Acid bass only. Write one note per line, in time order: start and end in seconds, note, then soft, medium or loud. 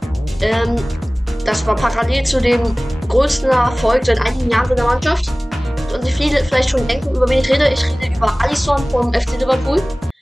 0.02 0.16 D#2 loud
0.15 0.29 D#3 loud
0.27 0.38 D#2 loud
0.40 0.47 D#2 loud
0.52 0.66 F#2 medium
0.65 0.72 G#2 medium
0.77 0.88 C#3 medium
0.90 1.00 D#2 medium
1.27 1.34 C#2 medium
1.52 1.66 D#3 medium
1.65 1.72 G#2 medium
1.77 1.84 D#3 medium
2.02 2.16 D#2 loud
2.15 2.29 D#3 loud
2.27 2.38 D#2 loud
2.40 2.47 D#2 loud
2.52 2.66 F#2 medium
2.65 2.72 G#2 medium
2.77 2.88 C#3 medium
2.90 3.00 D#2 medium
3.27 3.34 C#2 medium
3.52 3.66 D#3 medium
3.65 3.72 G#2 medium
3.77 3.84 D#3 medium
4.02 4.16 D#2 loud
4.15 4.29 D#3 loud
4.27 4.38 D#2 loud
4.40 4.47 D#2 loud
4.52 4.66 F#2 medium
4.65 4.72 G#2 medium
4.77 4.88 C#3 medium
4.90 5.00 D#2 medium
5.27 5.34 C#2 medium
5.52 5.66 D#3 medium
5.65 5.72 G#2 medium
5.77 5.84 D#3 medium
6.02 6.16 D#2 loud
6.15 6.29 D#3 loud
6.27 6.38 D#2 loud
6.40 6.47 D#2 loud
6.52 6.66 F#2 medium
6.65 6.72 G#2 medium
6.77 6.88 C#3 medium
6.90 7.00 D#2 medium
7.27 7.41 D#2 medium
7.40 7.47 G#2 medium
7.52 7.59 D#2 medium
7.65 7.75 D#2 medium
7.77 7.88 D#2 medium
7.90 8.00 C#2 medium
8.02 8.16 D#2 loud
8.15 8.29 D#3 loud
8.27 8.38 D#2 loud
8.40 8.47 D#2 loud
8.52 8.66 F#2 medium
8.65 8.72 G#2 medium
8.77 8.88 C#3 medium
8.90 9.00 D#2 medium
9.27 9.34 C#2 medium
9.52 9.66 D#3 medium
9.65 9.72 G#2 medium
9.77 9.84 D#3 medium
10.02 10.11 D#2 loud